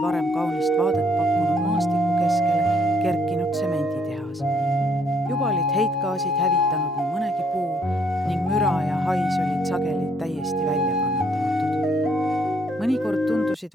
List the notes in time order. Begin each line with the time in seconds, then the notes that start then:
Already playing: D#3 A#3 D#4 A#4 A#5
0.08 F#4 F#5
0.50 A#4
0.93 G#2 F5
1.35 F3
1.57 G#5
1.76 F4 F5
2.21 C#5
2.64 G#2
3.09 D#3
3.52 C4 D#5
3.96 G#4
4.39 C#3 F5
4.81 G#3
5.05 F5
5.25 F4 G#5
5.68 C#5
6.11 G#4 G#5
6.54 F4
6.97 G#4 F5
7.39 C#5
7.82 F#2 F#5
8.24 C#3
8.46 G#5
8.67 F#3 F#5
9.09 C#4
9.52 A#3
9.93 F#3
10.35 A#3 G#5
10.77 C#4
11.19 G#2 F#5
11.61 D#3
11.83 D#5
12.03 C4 F#5
12.44 F#4
12.68 C5
12.87 D#4 C5
13.31 C4